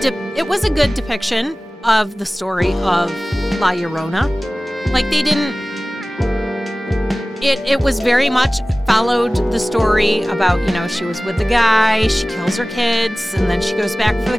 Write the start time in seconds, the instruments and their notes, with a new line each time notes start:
Already playing: upright piano G3 A#3 F4 A4, muted trumpet D5
0.39 closed hi-hat
0.63 bassoon E2, kick, closed hi-hat
0.83 kick, snare
2.60 bassoon A#2, upright piano G3 D4 F4, kick, closed hi-hat, crash
2.65 upright piano A#4
3.08 muted trumpet A#4, closed hi-hat
3.31 upright piano G3 D4 F4, kick, closed hi-hat
3.36 upright piano G#4
3.43 upright piano A#4
3.52 finger snap, snare, closed hi-hat
3.78 closed hi-hat
3.98 closed hi-hat
4.21 bassoon G2, kick, closed hi-hat
4.42 bassoon F2, muted trumpet C5, closed hi-hat
4.67 closed hi-hat
4.85 upright piano G3 C4 F4, kick, closed hi-hat
4.90 upright piano D4 C5
5.13 closed hi-hat
5.31 muted trumpet A#4, finger snap, snare, closed hi-hat
5.77 closed hi-hat
6.02 muted trumpet G4, closed hi-hat
6.18 bassoon G2, upright piano G3 A#3 F4, kick, closed hi-hat
6.23 upright piano A4
6.66 closed hi-hat
6.87 upright piano G3 A#3 F4, kick
6.92 upright piano A4, closed hi-hat
7.10 finger snap, snare, closed hi-hat
7.36 closed hi-hat
7.55 upright piano D5, closed hi-hat
7.79 bassoon E2, kick, closed hi-hat
7.99 bassoon D2, upright piano E5, closed hi-hat
8.25 upright piano F5, closed hi-hat
8.44 upright piano G5, kick, closed hi-hat
8.69 kick, closed hi-hat
8.88 bassoon B2, upright piano F#5, finger snap, snare, closed hi-hat
9.16 upright piano G#5
9.33 upright piano F#3 B3 D#4 A#5, kick, closed hi-hat
9.38 upright piano G#4
9.61 closed hi-hat
9.77 bassoon A#2, upright piano F3 A#3 D4, kick, closed hi-hat
9.82 upright piano G4
10.24 muted trumpet A#4, closed hi-hat
10.48 upright piano F3 A#3 D4, muted trumpet C5, kick, closed hi-hat
10.52 upright piano A#4
10.68 muted trumpet D5, finger snap, snare, closed hi-hat
10.94 muted trumpet E5, closed hi-hat
11.14 muted trumpet F5, closed hi-hat
11.37 bassoon G2, muted trumpet D5, kick, closed hi-hat
11.58 bassoon F2, muted trumpet F5, closed hi-hat
11.83 muted trumpet E5, closed hi-hat
12.01 upright piano F3 A#3 D4, muted trumpet D5, kick, closed hi-hat
12.06 upright piano G4
12.29 muted trumpet C5, closed hi-hat
12.47 muted trumpet D5, finger snap, snare, closed hi-hat
12.93 closed hi-hat
13.19 closed hi-hat
13.36 bassoon G2, upright piano G3 A#3 F4, kick, closed hi-hat
13.41 upright piano A4
13.64 closed hi-hat
13.83 closed hi-hat
14.05 upright piano G3 A#3 F4, kick, closed hi-hat
14.10 upright piano A4
14.26 finger snap, snare, closed hi-hat